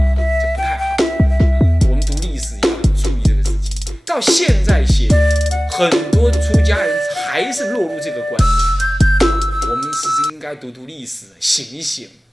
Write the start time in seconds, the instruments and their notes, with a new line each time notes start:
Already playing: 808-style bass C2, flute E5
0.17 flute E5
0.58 flute G5
0.79 flute G5
0.99 flute E5, snare
1.20 808-style bass C2
1.29 flute E5
1.40 808-style bass C2
1.61 808-style bass E2
1.81 808-style bass G1, closed hi-hat
2.02 closed hi-hat
2.07 closed hi-hat
2.12 closed hi-hat
2.17 closed hi-hat
2.22 closed hi-hat
2.33 808-style bass A1
2.43 closed hi-hat
2.63 snare, closed hi-hat
2.84 808-style bass G1, closed hi-hat
3.05 closed hi-hat
3.25 808-style bass G1, closed hi-hat
3.46 closed hi-hat
3.66 closed hi-hat
3.71 closed hi-hat
3.76 closed hi-hat
3.82 closed hi-hat
3.87 closed hi-hat
4.07 closed hi-hat
4.28 snare, closed hi-hat
4.48 808-style bass G1, closed hi-hat
4.69 808-style bass B1, closed hi-hat
4.89 808-style bass G1, closed hi-hat
5.10 808-style bass D2, flute D5, closed hi-hat
5.31 closed hi-hat
5.36 closed hi-hat
5.41 closed hi-hat
5.46 closed hi-hat
5.51 flute F#5, closed hi-hat
5.71 flute F#5, closed hi-hat
5.92 flute D5, snare, closed hi-hat
6.13 808-style bass D2, closed hi-hat
6.23 flute D5
6.33 closed hi-hat
6.54 808-style bass D2, closed hi-hat
6.74 flute D5
7.15 flute F#5
7.36 flute F#5
7.57 flute D5
7.87 flute D5
8.39 808-style bass E1, flute E6, closed hi-hat, crash
8.59 open hi-hat
8.70 808-style bass F#1
8.80 flute G6, closed hi-hat
9.00 808-style bass G1, flute G6, closed hi-hat
9.21 flute E6, snare, closed hi-hat
9.42 closed hi-hat
9.52 flute E6
9.62 closed hi-hat
9.83 closed hi-hat
9.93 closed hi-hat
10.03 flute E6, closed hi-hat
10.24 closed hi-hat